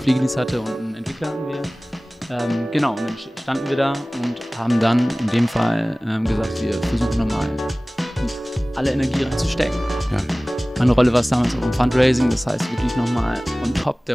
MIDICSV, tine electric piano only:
0, 0, Header, 1, 2, 480
1, 0, Start_track
1, 0, Key_signature, 2, "minor"
1, 0, Tempo, 576923
1, 1364, Time_signature, 4, 2, 24, 8
1, 11512, End_track
2, 0, Start_track
2, 0, Title_t, "Tine electric piano"
2, 0, Program_c, 0, 4
2, 72, Note_on_c, 0, 62, 98
2, 72, Note_on_c, 0, 66, 88
2, 72, Note_on_c, 0, 69, 91
2, 72, Note_on_c, 0, 73, 104
2, 516, Note_off_c, 0, 62, 0
2, 516, Note_off_c, 0, 66, 0
2, 516, Note_off_c, 0, 69, 0
2, 516, Note_off_c, 0, 73, 0
2, 549, Note_on_c, 0, 62, 99
2, 551, Note_on_c, 0, 66, 90
2, 551, Note_on_c, 0, 69, 91
2, 551, Note_on_c, 0, 73, 106
2, 623, Note_off_c, 0, 62, 0
2, 623, Note_off_c, 0, 66, 0
2, 623, Note_off_c, 0, 73, 0
2, 624, Note_off_c, 0, 69, 0
2, 1030, Note_on_c, 0, 69, 84
2, 1031, Note_on_c, 0, 62, 93
2, 1031, Note_on_c, 0, 66, 84
2, 1031, Note_on_c, 0, 73, 98
2, 1352, Note_off_c, 0, 62, 0
2, 1352, Note_off_c, 0, 66, 0
2, 1352, Note_off_c, 0, 69, 0
2, 1352, Note_off_c, 0, 73, 0
2, 1990, Note_on_c, 0, 67, 86
2, 1991, Note_on_c, 0, 64, 96
2, 1991, Note_on_c, 0, 71, 90
2, 1991, Note_on_c, 0, 74, 110
2, 2436, Note_off_c, 0, 64, 0
2, 2436, Note_off_c, 0, 67, 0
2, 2436, Note_off_c, 0, 71, 0
2, 2436, Note_off_c, 0, 74, 0
2, 2469, Note_on_c, 0, 67, 91
2, 2469, Note_on_c, 0, 71, 88
2, 2470, Note_on_c, 0, 64, 97
2, 2470, Note_on_c, 0, 74, 108
2, 2543, Note_off_c, 0, 64, 0
2, 2543, Note_off_c, 0, 67, 0
2, 2543, Note_off_c, 0, 71, 0
2, 2543, Note_off_c, 0, 74, 0
2, 2950, Note_on_c, 0, 64, 94
2, 2950, Note_on_c, 0, 67, 81
2, 2950, Note_on_c, 0, 71, 84
2, 2950, Note_on_c, 0, 74, 103
2, 3875, Note_off_c, 0, 64, 0
2, 3875, Note_off_c, 0, 67, 0
2, 3875, Note_off_c, 0, 71, 0
2, 3875, Note_off_c, 0, 74, 0
2, 3912, Note_on_c, 0, 67, 88
2, 3912, Note_on_c, 0, 71, 91
2, 3912, Note_on_c, 0, 74, 110
2, 3913, Note_on_c, 0, 64, 98
2, 4356, Note_off_c, 0, 67, 0
2, 4356, Note_off_c, 0, 74, 0
2, 4357, Note_off_c, 0, 64, 0
2, 4357, Note_off_c, 0, 71, 0
2, 4393, Note_on_c, 0, 64, 98
2, 4393, Note_on_c, 0, 67, 89
2, 4393, Note_on_c, 0, 71, 92
2, 4393, Note_on_c, 0, 74, 108
2, 4464, Note_off_c, 0, 64, 0
2, 4465, Note_off_c, 0, 67, 0
2, 4465, Note_off_c, 0, 71, 0
2, 4465, Note_off_c, 0, 74, 0
2, 4632, Note_on_c, 0, 74, 113
2, 4633, Note_on_c, 0, 64, 98
2, 4633, Note_on_c, 0, 67, 95
2, 4633, Note_on_c, 0, 71, 94
2, 4704, Note_off_c, 0, 74, 0
2, 4705, Note_off_c, 0, 64, 0
2, 4705, Note_off_c, 0, 67, 0
2, 4705, Note_off_c, 0, 71, 0
2, 5205, Note_on_c, 0, 62, 101
2, 5205, Note_on_c, 0, 69, 92
2, 5205, Note_on_c, 0, 73, 115
2, 5206, Note_on_c, 0, 66, 94
2, 5773, Note_off_c, 0, 62, 0
2, 5773, Note_off_c, 0, 66, 0
2, 5773, Note_off_c, 0, 69, 0
2, 5773, Note_off_c, 0, 73, 0
2, 5833, Note_on_c, 0, 62, 99
2, 5833, Note_on_c, 0, 66, 87
2, 5833, Note_on_c, 0, 69, 89
2, 5833, Note_on_c, 0, 73, 106
2, 6277, Note_off_c, 0, 62, 0
2, 6277, Note_off_c, 0, 66, 0
2, 6277, Note_off_c, 0, 69, 0
2, 6277, Note_off_c, 0, 73, 0
2, 6311, Note_on_c, 0, 69, 89
2, 6312, Note_on_c, 0, 62, 99
2, 6312, Note_on_c, 0, 73, 109
2, 6313, Note_on_c, 0, 66, 91
2, 6384, Note_off_c, 0, 62, 0
2, 6384, Note_off_c, 0, 66, 0
2, 6384, Note_off_c, 0, 69, 0
2, 6384, Note_off_c, 0, 73, 0
2, 6792, Note_on_c, 0, 62, 93
2, 6793, Note_on_c, 0, 66, 82
2, 6793, Note_on_c, 0, 69, 84
2, 6794, Note_on_c, 0, 73, 103
2, 7716, Note_off_c, 0, 62, 0
2, 7717, Note_off_c, 0, 66, 0
2, 7717, Note_off_c, 0, 69, 0
2, 7717, Note_off_c, 0, 73, 0
2, 7752, Note_on_c, 0, 62, 97
2, 7752, Note_on_c, 0, 69, 87
2, 7753, Note_on_c, 0, 66, 90
2, 7753, Note_on_c, 0, 73, 109
2, 8196, Note_off_c, 0, 62, 0
2, 8196, Note_off_c, 0, 69, 0
2, 8197, Note_off_c, 0, 66, 0
2, 8197, Note_off_c, 0, 73, 0
2, 8233, Note_on_c, 0, 62, 98
2, 8234, Note_on_c, 0, 66, 88
2, 8235, Note_on_c, 0, 69, 89
2, 8235, Note_on_c, 0, 73, 112
2, 8305, Note_off_c, 0, 62, 0
2, 8305, Note_off_c, 0, 66, 0
2, 8305, Note_off_c, 0, 69, 0
2, 8306, Note_off_c, 0, 73, 0
2, 8713, Note_on_c, 0, 62, 93
2, 8713, Note_on_c, 0, 73, 102
2, 8714, Note_on_c, 0, 66, 85
2, 8714, Note_on_c, 0, 69, 87
2, 9033, Note_off_c, 0, 62, 0
2, 9033, Note_off_c, 0, 73, 0
2, 9034, Note_off_c, 0, 66, 0
2, 9034, Note_off_c, 0, 69, 0
2, 9670, Note_on_c, 0, 62, 98
2, 9670, Note_on_c, 0, 67, 89
2, 9670, Note_on_c, 0, 71, 111
2, 9671, Note_on_c, 0, 64, 88
2, 10115, Note_off_c, 0, 62, 0
2, 10115, Note_off_c, 0, 67, 0
2, 10115, Note_off_c, 0, 71, 0
2, 10116, Note_off_c, 0, 64, 0
2, 10151, Note_on_c, 0, 62, 99
2, 10151, Note_on_c, 0, 64, 90
2, 10151, Note_on_c, 0, 67, 90
2, 10151, Note_on_c, 0, 71, 107
2, 10223, Note_off_c, 0, 64, 0
2, 10223, Note_off_c, 0, 71, 0
2, 10224, Note_off_c, 0, 62, 0
2, 10224, Note_off_c, 0, 67, 0
2, 10629, Note_on_c, 0, 67, 86
2, 10631, Note_on_c, 0, 62, 94
2, 10631, Note_on_c, 0, 64, 85
2, 10631, Note_on_c, 0, 71, 103
2, 11512, Note_off_c, 0, 62, 0
2, 11512, Note_off_c, 0, 64, 0
2, 11512, Note_off_c, 0, 67, 0
2, 11512, Note_off_c, 0, 71, 0
2, 11512, End_track
0, 0, End_of_file